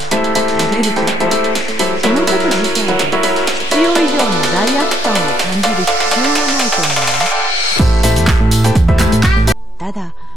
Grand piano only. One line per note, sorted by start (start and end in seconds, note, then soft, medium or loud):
0.11 0.31 A3 medium
0.11 0.31 E4 medium
0.11 0.31 G4 medium
0.11 0.31 A4 medium
0.11 0.31 C5 medium
0.11 0.31 E5 loud
0.35 0.93 A3 loud
0.35 0.93 E4 medium
0.35 0.93 G4 medium
0.35 0.93 A4 medium
0.35 0.93 C5 medium
0.35 0.93 E5 loud
0.96 1.07 A3 medium
0.96 1.07 E4 medium
0.96 1.07 G4 medium
0.96 1.07 A4 medium
0.96 1.07 C5 medium
0.96 1.07 G5 medium
1.20 1.30 A3 medium
1.20 1.30 E4 medium
1.20 1.30 G4 medium
1.20 1.30 A4 medium
1.20 1.30 C5 medium
1.20 1.30 E5 medium
1.31 1.51 A3 medium
1.31 1.51 E4 medium
1.31 1.51 G4 medium
1.31 1.51 A4 medium
1.31 1.51 C5 medium
1.31 1.51 E5 loud
1.79 1.92 F#3 medium
1.79 1.92 E4 medium
1.79 1.92 G4 medium
1.79 1.92 A4 medium
1.79 1.92 C5 medium
1.79 1.92 E5 loud
2.03 2.23 F#3 loud
2.03 2.23 E4 medium
2.03 2.23 F#4 medium
2.03 2.23 A#4 medium
2.03 2.23 C#5 medium
2.03 2.23 E5 loud
2.27 2.85 F#3 medium
2.27 2.85 E4 medium
2.27 2.85 F#4 medium
2.27 2.85 A#4 medium
2.27 2.85 C#5 medium
2.27 2.85 E5 loud
2.88 3.00 F#3 medium
2.88 3.00 E4 medium
2.88 3.00 F#4 medium
2.88 3.00 A#4 medium
2.88 3.00 C#5 medium
2.88 3.00 F#5 medium
3.12 3.22 F#3 medium
3.12 3.22 E4 medium
3.12 3.22 F#4 medium
3.12 3.22 A#4 medium
3.12 3.22 C#5 medium
3.12 3.22 E5 medium
3.23 3.43 F#3 medium
3.23 3.43 E4 medium
3.23 3.43 F#4 medium
3.23 3.43 A#4 medium
3.23 3.43 C#5 medium
3.23 3.43 E5 loud
3.71 3.84 E4 medium
3.71 3.84 F#4 medium
3.71 3.84 A#4 medium
3.71 3.84 C#5 medium
3.71 3.84 E5 loud
3.95 4.15 B2 loud
3.95 4.15 D4 medium
3.95 4.15 F4 medium
3.95 4.15 A4 medium
3.95 4.15 B4 medium
3.95 4.15 D5 loud
4.19 4.77 B2 loud
4.19 4.77 D4 medium
4.19 4.77 F4 medium
4.19 4.77 A4 medium
4.19 4.77 B4 medium
4.19 4.77 D5 loud
4.80 4.91 B2 medium
4.80 4.92 D4 medium
4.80 4.92 F4 medium
4.80 4.92 A4 medium
4.80 4.91 B4 medium
4.80 4.91 E5 medium
5.04 5.14 B2 medium
5.04 5.14 D4 medium
5.04 5.14 F4 medium
5.04 5.14 A4 medium
5.04 5.14 B4 medium
5.04 5.14 D5 medium
5.15 5.35 B2 medium
5.15 5.35 D4 medium
5.15 5.35 F4 medium
5.15 5.35 A4 medium
5.15 5.35 B4 medium
5.15 5.35 D5 loud
5.63 5.76 D3 medium
5.63 5.76 D4 medium
5.63 5.76 F4 medium
5.63 5.76 A4 medium
5.63 5.76 D5 medium
5.63 5.76 F5 loud
5.87 6.07 D3 loud
5.87 6.07 D4 medium
5.87 6.07 F4 medium
5.87 6.07 A4 medium
5.87 6.07 D5 medium
5.87 6.07 F5 loud
6.11 6.69 D3 loud
6.11 6.69 D4 medium
6.11 6.69 F4 medium
6.11 6.69 A4 medium
6.11 6.69 D5 medium
6.11 6.69 F5 loud
6.72 6.83 D3 medium
6.72 6.83 D4 medium
6.72 6.83 F4 medium
6.72 6.83 A4 medium
6.72 6.83 D5 medium
6.72 6.83 G5 medium
6.96 7.05 D3 medium
6.96 7.05 D4 medium
6.96 7.05 F4 medium
6.96 7.05 A4 medium
6.96 7.05 D5 medium
6.96 7.05 F5 loud
7.07 7.17 D3 medium
7.07 7.17 D4 medium
7.07 7.17 F4 medium
7.07 7.17 A4 medium
7.07 7.17 D5 medium
7.07 7.17 F5 loud
7.20 7.30 D3 loud
7.20 7.30 D4 medium
7.20 7.30 F4 medium
7.20 7.30 A4 medium
7.20 7.30 D5 medium
7.20 7.30 F5 loud
7.31 7.44 D3 medium
7.31 7.44 D4 medium
7.31 7.44 F4 medium
7.31 7.44 A4 medium
7.31 7.44 D5 medium
7.31 7.44 G5 loud
7.79 7.99 A3 medium
7.79 7.99 E4 medium
7.79 7.99 G4 medium
7.79 7.99 A4 medium
7.79 7.99 C5 medium
7.79 7.99 E5 loud
8.03 8.61 A3 loud
8.03 8.61 E4 medium
8.03 8.61 G4 medium
8.03 8.61 A4 medium
8.03 8.61 C5 medium
8.03 8.61 E5 loud
8.64 8.75 A3 medium
8.64 8.75 E4 medium
8.64 8.75 G4 medium
8.64 8.75 A4 medium
8.64 8.76 C5 medium
8.64 8.75 G5 medium
8.88 8.98 A3 medium
8.88 8.98 E4 medium
8.88 8.98 G4 medium
8.88 8.98 A4 medium
8.88 8.98 C5 medium
8.88 8.98 E5 medium
8.99 9.19 A3 medium
8.99 9.19 E4 medium
8.99 9.19 G4 medium
8.99 9.19 A4 medium
8.99 9.19 C5 medium
8.99 9.19 E5 loud
9.47 9.52 F#3 medium
9.47 9.52 E4 medium
9.47 9.52 G4 medium
9.47 9.52 A4 medium
9.47 9.52 C5 medium
9.47 9.52 E5 loud